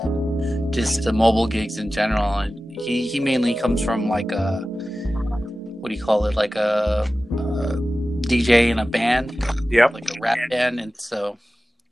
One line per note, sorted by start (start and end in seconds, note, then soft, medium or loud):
0.00 3.63 E3 medium
0.00 3.63 B3 medium
0.00 0.27 C#5 medium
0.00 0.26 E5 medium
0.04 1.61 C#2 loud
0.04 3.64 C#4 medium
0.04 3.64 D#4 medium
0.04 2.74 G#4 medium
1.86 1.96 G#1 soft
2.11 2.47 G#1 medium
2.77 3.20 G#4 medium
2.77 3.20 B4 medium
3.23 3.46 C#5 medium
3.47 3.90 B4 medium
3.47 3.90 D#5 medium
3.66 3.87 F#1 loud
3.66 7.27 F#3 medium
3.66 7.27 A3 medium
3.66 7.27 C#4 medium
3.66 7.28 E4 medium
3.66 3.76 G#4 medium
3.76 7.32 A4 medium
4.14 4.23 F#2 medium
4.38 4.55 F#2 loud
5.05 5.41 A1 loud
5.96 6.05 B1 soft
6.20 6.36 B1 medium
6.86 7.22 C2 medium
7.30 8.88 C#2 loud
7.30 10.90 E3 medium
7.30 10.90 B3 medium
7.30 10.90 C#4 medium
7.30 10.90 D#4 medium
7.30 10.90 G#4 medium
9.14 9.23 G#1 soft
9.38 9.74 G#1 medium